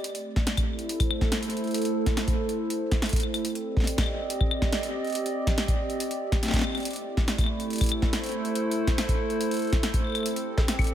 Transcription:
Already playing: C4 G4 D5
0.04 A3, closed hi-hat
0.15 closed hi-hat
0.29 E4
0.36 kick, snare
0.47 snare, closed hi-hat
0.57 A4, kick, closed hi-hat, claves
0.70 C5
0.79 closed hi-hat
0.89 closed hi-hat
1.00 kick, closed hi-hat, claves
1.11 claves
1.21 kick, snare
1.32 snare, closed hi-hat
1.43 closed hi-hat
1.50 closed hi-hat
1.57 closed hi-hat
1.64 closed hi-hat
1.67 closed hi-hat
1.71 closed hi-hat
1.74 closed hi-hat
1.78 closed hi-hat
1.82 closed hi-hat
1.85 closed hi-hat
2.06 kick, snare, closed hi-hat
2.17 snare, closed hi-hat
2.28 kick, closed hi-hat
2.49 closed hi-hat
2.70 closed hi-hat
2.92 kick, snare, closed hi-hat
3.02 snare, closed hi-hat
3.06 closed hi-hat
3.09 closed hi-hat
3.13 kick, closed hi-hat
3.16 closed hi-hat
3.20 closed hi-hat, claves
3.34 closed hi-hat, claves
3.45 C4, closed hi-hat
3.55 G4, closed hi-hat
3.62 D5
3.69 D#5
3.77 kick, snare
3.80 snare
3.84 snare, closed hi-hat
3.98 kick, snare, closed hi-hat, claves
4.01 claves
4.03 claves
4.06 claves
4.30 closed hi-hat
4.41 kick, claves
4.51 claves
4.62 kick, snare
4.73 snare, closed hi-hat
4.83 closed hi-hat
5.04 closed hi-hat
5.07 closed hi-hat
5.10 closed hi-hat
5.12 closed hi-hat
5.15 closed hi-hat
5.26 closed hi-hat
5.47 kick, snare, closed hi-hat
5.58 snare, closed hi-hat
5.68 kick, closed hi-hat
5.90 closed hi-hat
6.00 closed hi-hat
6.11 closed hi-hat
6.32 kick, snare, closed hi-hat
6.43 snare, closed hi-hat
6.45 snare
6.48 snare
6.51 kick, snare
6.54 snare, closed hi-hat
6.56 snare
6.59 snare
6.61 snare, claves
6.67 claves
6.70 claves
6.72 closed hi-hat, claves
6.75 closed hi-hat, claves
6.77 closed hi-hat, claves
6.80 closed hi-hat, claves
6.83 A3, closed hi-hat, claves
6.88 closed hi-hat
6.91 closed hi-hat
6.93 closed hi-hat
6.96 closed hi-hat
7.03 E4
7.17 kick, snare
7.28 snare, closed hi-hat
7.38 kick, closed hi-hat, claves
7.41 claves
7.44 claves
7.46 A4, claves
7.60 closed hi-hat
7.70 closed hi-hat
7.73 closed hi-hat
7.76 closed hi-hat
7.78 kick, closed hi-hat
7.81 C5, closed hi-hat, claves
7.84 closed hi-hat
7.86 closed hi-hat
7.89 closed hi-hat, claves
8.02 kick, snare
8.13 snare, closed hi-hat
8.24 closed hi-hat
8.26 closed hi-hat
8.29 closed hi-hat
8.32 closed hi-hat
8.45 closed hi-hat
8.55 closed hi-hat
8.71 closed hi-hat
8.87 kick, snare, closed hi-hat
8.98 snare, closed hi-hat
9.09 kick, closed hi-hat
9.30 closed hi-hat
9.41 closed hi-hat
9.51 closed hi-hat
9.54 closed hi-hat
9.57 closed hi-hat
9.59 closed hi-hat
9.62 closed hi-hat
9.65 closed hi-hat
9.67 closed hi-hat
9.70 kick, snare, closed hi-hat
9.73 closed hi-hat
9.83 snare, closed hi-hat
9.94 kick, closed hi-hat
10.04 claves
10.07 claves
10.10 claves
10.12 closed hi-hat, claves
10.15 claves
10.18 claves
10.20 claves
10.23 C4, closed hi-hat, claves
10.36 G4, closed hi-hat
10.58 kick, snare
10.68 snare, closed hi-hat
10.77 D5, kick, closed hi-hat, claves
10.82 closed hi-hat
10.84 closed hi-hat
10.87 closed hi-hat

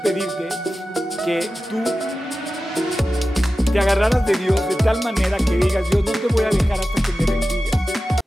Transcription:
Already playing: F#5, riser
0.05 E4 F#4 G4 D5, shaker
0.20 D5, shaker
0.28 D5, shaker
0.51 F#5, shaker
0.65 E4 F#4 G4 D5, shaker
0.73 shaker
0.95 E4 F#4 A#4 F#5, shaker
1.11 shaker
1.18 E5, shaker
1.41 shaker
1.55 shaker
1.63 shaker
1.86 E4 F#4 A#4 E5, shaker
2.01 E5, shaker
2.09 shaker
2.32 shaker
2.46 shaker
2.54 shaker
2.76 E4 F#4 A#4, shaker
2.91 shaker
2.99 B1 D4 A4 C#5 C#6, kick, closed hi-hat, shaker
3.13 shaker
3.21 open hi-hat
3.36 B1, snare, closed hi-hat, shaker
3.44 clap, closed hi-hat
3.58 B1, shaker
3.67 D4 A4 C#5, open hi-hat, high conga
3.81 D5, closed hi-hat, shaker
3.89 D5, closed hi-hat, shaker
4.03 shaker
4.12 F#1 F#5, kick, open hi-hat
4.26 D4 A4 C#5, shaker
4.34 clap, snare, closed hi-hat
4.49 kick, shaker
4.57 D4 A4 C#5 F#5, open hi-hat
4.70 shaker
4.79 E5, kick, closed hi-hat, shaker
4.94 E5, shaker
5.02 open hi-hat
5.16 B1, snare, closed hi-hat, shaker
5.24 clap, closed hi-hat, shaker
5.39 B1, open hi-hat, shaker
5.47 D4 A4 C#5, open hi-hat, high conga
5.61 D5, kick, closed hi-hat, shaker
5.70 D5, closed hi-hat, shaker
5.84 shaker
5.92 F#1, kick, open hi-hat
6.07 D4 A4 C#5, shaker
6.14 A4, clap, snare, closed hi-hat
6.29 kick, shaker
6.37 F#4 G4 D5, open hi-hat
6.52 F#1, shaker
6.59 E1, kick, closed hi-hat, shaker
6.75 shaker
6.82 open hi-hat
6.97 E1, snare, closed hi-hat, shaker
7.05 clap, closed hi-hat, shaker
7.19 E1, shaker
7.27 F#4 G4 D5, open hi-hat, high conga
7.42 D5, closed hi-hat, shaker
7.50 D5, closed hi-hat, shaker
7.66 shaker
7.73 B1 F#5, kick, open hi-hat
7.87 F#4 G4 D5, shaker
7.95 clap, snare, closed hi-hat, shaker
8.10 kick, shaker
8.18 F#4 A#4 E5, open hi-hat

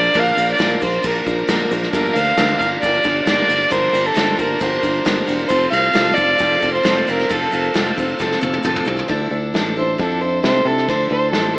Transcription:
Already playing: F3 A#3 D4 F4 A#4 D5
0.03 shaker
0.14 A#1 A#2 D3 F3 A#3 D4 A#4, kick, crash, shaker
0.19 F5
0.36 A#1 F3 A#3 D4 A#4, crash, shaker
0.48 shaker
0.52 D5
0.58 A#1 A#2 D3 F3 A#3 D4 A#4, snare, crash, shaker
0.70 shaker
0.80 A#1 F3 A#3 D4 A#4 C5, kick, crash, shaker
0.93 shaker
1.02 A#1 F3 A#3 D4 A#4, kick, crash, shaker
1.15 shaker
1.26 A#1 F3 A#3 D4 A#4, kick, crash, shaker
1.38 shaker
1.47 A#1 A#2 D3 F3 A#3 D4 A#4, snare, crash, shaker
1.60 shaker
1.71 A#1 F3 A#3 D4 A#4, crash, shaker
1.83 snare
1.92 G1 G2 D3 F3 A#3 D4 F4 G4 A#4, kick, crash, shaker
2.06 shaker
2.14 D2 D4 A#4 F5, crash, shaker
2.18 F3 A#3
2.27 shaker
2.37 D2 G2 D3 F3 A#3 D4 A#4, snare, crash, shaker
2.59 G1 F3 A#3 D4 A#4 F5, kick, crash, shaker
2.81 G1 F3 A#3 D4 D5, kick, crash, shaker
2.85 A#4
2.94 shaker
3.03 G1 F3 A#3 D4 A#4, kick, crash, shaker
3.16 shaker
3.25 G1 G2 D3 F3 A#3 D4 A#4 D5, snare, crash, shaker
3.48 G1 F3 A#3 D4 A#4, crash, shaker
3.61 shaker
3.69 G1 G2 D3 F3 A#3 D4 A#4 C5, kick, crash, shaker
3.83 shaker
3.93 G1 F3 A#3 D4 A#4, crash, shaker
4.05 A4, shaker
4.14 G1 G2 D3 F3 A#3 D4 A#4, snare, crash, shaker
4.36 G1 F3 A#3 D4 A#4, kick, crash, shaker
4.59 G1 F3 A#3 D4 A#4 C5, kick, crash, shaker
4.72 shaker
4.81 G1 F3 A#3 D4 A#4, kick, crash, shaker
4.95 shaker
5.05 G1 G2 D3 F3 A#3 D4 A#4, snare, crash, shaker
5.26 E1 F3 A#3 D4 A#4, crash, shaker
5.39 shaker
5.48 F1 F3 A3 C4 F4 A4 C5, kick, crash, shaker
5.60 shaker
5.70 C2 C4 F4 A4 F5, crash, shaker
5.83 shaker
5.93 C2 F3 C4 F4 A4, snare, crash, shaker
6.14 F1 C4 F4 A4 D5, kick, crash, shaker
6.38 F1 F3 C4 F4 A4, kick, crash, shaker
6.51 shaker
6.60 F1 C4 F4 A4, kick, crash, shaker
6.73 C5, shaker
6.83 F1 F3 C4 F4 A4, snare, crash, shaker
7.06 F1 C4 F4 A4, crash, shaker
7.11 A#4
7.19 snare, shaker
7.29 F1 F3 C4 F4 A4, kick, crash, shaker
7.42 shaker
7.52 F1 C4 F4 A4, crash, shaker
7.64 shaker
7.74 F1 F3 C4 F4 A4, snare, crash, shaker
7.87 shaker
7.96 F1 C4 F4 A4, kick, crash, shaker
8.08 shaker
8.19 F1 F3 C4 F4 A4, kick, snare, shaker
8.32 snare
8.41 F1 C4 F4 A4, high tom, shaker
8.53 high tom, shaker
8.63 F1 F3 C4 F4 A4, mid tom, shaker
8.75 mid tom, shaker
8.80 G3 A3
8.85 C2 B3 C4 F4 A4, floor tom, shaker
8.90 D4 E4
8.96 F4 G4, floor tom, shaker
9.02 A4 B4
9.08 D2 D3 F3 D4 E4 F4 A4 C5, kick, open hi-hat
9.30 D2 D4 E4 A4
9.54 A1 F3 D4 E4 A4, snare, open hi-hat
9.76 D4 E4 A4 C5
9.98 F2 D3 F3 D4 E4 A4, kick, open hi-hat
10.21 D4 E4 A4 C5
10.43 C3 F3 D4 E4 A4 C5, snare, open hi-hat
10.65 C3 E4 A4
10.69 D4
10.78 snare
10.88 D2 D3 F3 D4 E4 A4 C5, kick, open hi-hat
11.09 D2 D4 E4 A4 C5
11.31 A1 F3 D4 A4, snare, open hi-hat
11.35 E4 A4
11.54 A4 C5

